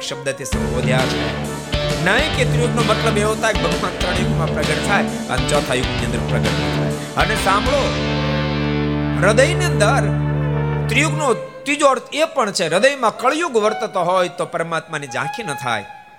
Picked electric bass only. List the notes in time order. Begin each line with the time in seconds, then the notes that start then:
0.53 D2
0.84 D2
0.99 D2
1.29 D2
1.74 D3
2.18 G2
2.34 D2
2.64 D2
2.79 D2
3.10 D2
3.55 D3
4.01 G2
4.16 D2
4.47 D2
4.62 D2
4.92 D2
5.38 D3
5.83 G2
5.99 D2
6.30 D2
6.45 D2
6.75 D2
7.20 D3
7.36 C2
7.66 D2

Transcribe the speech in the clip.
શબ્દથી સંબોધ્યા છે। નહીં કે ત્રિયુગનો મતલબ એવો થાય કે ભગવાન ત્રણ યુગમાં પ્રગટ થાય અને ચોથા યુગની અંદર પ્રગટ ન થાય. અને સાંભળો, હૃદયની અંદર ત્રિયુગનો ત્રીજો અર્થ એ પણ છે, હૃદયમાં કળયુગ વર્તતો હોય તો પરમાત્માની ઝાંખી ન થાય.